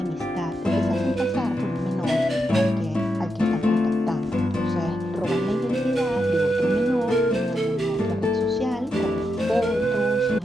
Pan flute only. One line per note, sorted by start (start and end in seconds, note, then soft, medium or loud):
0.70 0.89 D5 medium
0.92 1.18 C5 medium
1.17 1.37 B4 medium
2.08 2.31 E5 medium
2.30 2.51 D5 medium
2.54 2.66 C#5 medium
5.27 5.74 G4 medium
5.73 5.97 C5 medium
5.95 7.12 B4 medium
7.10 7.35 A#4 medium
7.33 7.57 C5 medium
7.56 7.80 A4 medium
7.78 8.23 G4 medium
8.94 9.40 G4 medium
9.39 9.61 C5 loud
9.62 9.75 A#4 loud
9.75 10.39 B4 loud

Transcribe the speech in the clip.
amistad porque se hacen pasar por un menor igual que al que están contactando. Entonces roban la identidad de otro menor en alguna otra red social con sus fotos, sus